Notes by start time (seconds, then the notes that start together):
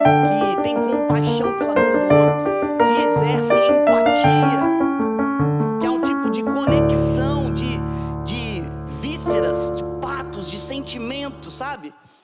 0.05 D3 G5
0.23 D4
0.41 G4
0.58 D4
0.76 A#3
0.92 D4
1.10 D3
1.27 A#3
1.44 G4
1.61 D4
1.76 A#3 C5
1.94 D4
2.10 D3 D5
2.28 D4
2.45 G4
2.62 D4
2.80 A#3 A#4
2.97 D4
3.16 D3
3.34 A#3
3.50 G4 D5
3.69 D4
3.87 A#3 E5
4.06 D4 F5
4.24 D3 G5
4.42 C#4
4.61 E4
4.80 C#4
4.99 A3
5.19 C#4
5.39 D3
5.60 A3
5.81 E4
6.03 C#4
6.24 A3
6.47 C#4
6.67 D2 A2 D5
9.26 F4 A4
9.30 D5